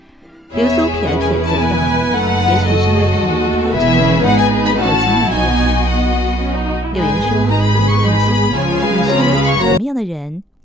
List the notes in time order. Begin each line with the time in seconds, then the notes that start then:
0.53 E1 E2 B3 E4 G#4 C#5 E5
0.81 G#4
1.07 C#4 E4 B4 F#5
1.20 G#5
1.47 A5
1.60 B3 B4 G#5
1.88 B3
2.14 F#1 F#2 A3 D#4 A4 F#5
2.43 G#3
2.68 F#3 F#4 A4 D#5
2.95 G#4
3.21 D#2 G#3 F#4
3.47 A3
3.73 E1 E2 B3 E4 G#4 B4 E5
4.00 C#4
4.25 G#1 G#2 B3 D#4 G#4 F#5
4.38 G#5
4.65 B5
4.78 A1 A2 C#4 F#4 F#5 A5
5.05 E4
5.32 B1 B2 B3 D#4 F#4 D#5 G#5
5.87 B3 F#5
6.41 C#4
6.55 D#4
6.83 E4
6.96 G#1 G#2 G#3 D#4 G#4 B4 G#5
7.23 B3 G#4 B4
7.50 G#3 D#4 G#4 B4 A#5
7.62 B5
7.76 B3 G#4 B4
7.90 C#6
8.03 G#3 D#4 G#4 B4 B5
8.29 B3 G#4 B4
8.55 C#2 C#3 F3 F4 G#4 C#5 G#5
8.80 G#3 G#4 B4 F5
9.07 F3 F4 G#4 C#5 A#5
9.20 B5
9.34 G#3 G#4 B4 F5
9.47 C#6
9.59 F#1 F#2 A#3 F#4 C#5 A#5